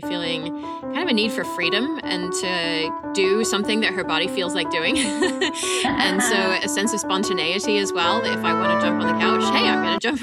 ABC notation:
X:1
M:5/4
L:1/8
Q:1/4=150
K:Clyd
V:1 name="Accordion"
z8 z2 | z8 z2 | z8 z2 | z8 z2 |
c B A d c B A G F E |]
V:2 name="Felt piano"
D C D E C D C E F E | D F E D E D F F D F | D C D E C D C E F E | D F E D E D F F D F |
E A E E D E F E D E |]
V:3 name="Cello" clef=bass
z8 z2 | z8 z2 | z8 z2 | z8 z2 |
A,,8- A,,2 |]